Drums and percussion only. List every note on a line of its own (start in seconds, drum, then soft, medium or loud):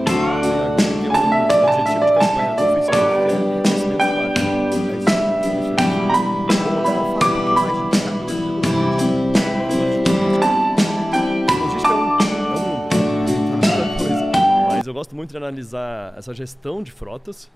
0.07 kick loud
0.07 closed hi-hat medium
0.43 closed hi-hat medium
0.79 snare loud
0.79 closed hi-hat medium
1.15 closed hi-hat medium
1.50 kick loud
1.50 closed hi-hat medium
1.86 closed hi-hat medium
2.21 snare loud
2.21 closed hi-hat medium
2.58 closed hi-hat medium
2.93 kick loud
2.93 closed hi-hat medium
3.29 closed hi-hat medium
3.65 snare loud
3.65 closed hi-hat medium
4.01 closed hi-hat medium
4.36 kick loud
4.36 closed hi-hat medium
4.72 closed hi-hat medium
5.08 snare loud
5.08 closed hi-hat medium
5.43 closed hi-hat medium
5.79 kick loud
5.79 closed hi-hat medium
6.14 closed hi-hat medium
6.50 snare loud
6.50 closed hi-hat medium
6.86 closed hi-hat medium
7.21 kick loud
7.21 closed hi-hat medium
7.57 closed hi-hat medium
7.93 snare loud
7.93 closed hi-hat medium
8.28 closed hi-hat medium
8.64 kick loud
8.64 closed hi-hat medium
8.99 closed hi-hat medium
9.35 snare loud
9.35 closed hi-hat medium
9.71 closed hi-hat medium
10.06 kick loud
10.06 closed hi-hat medium
10.42 closed hi-hat medium
10.78 snare loud
10.78 closed hi-hat medium
11.14 closed hi-hat medium
11.49 kick loud
11.49 closed hi-hat medium
11.85 closed hi-hat medium
12.20 snare loud
12.20 closed hi-hat medium
12.56 closed hi-hat medium
12.92 kick loud
12.92 closed hi-hat medium
13.27 closed hi-hat medium
13.63 snare loud
13.63 closed hi-hat loud
13.99 closed hi-hat medium
14.34 kick medium
14.34 closed hi-hat medium
14.70 closed hi-hat medium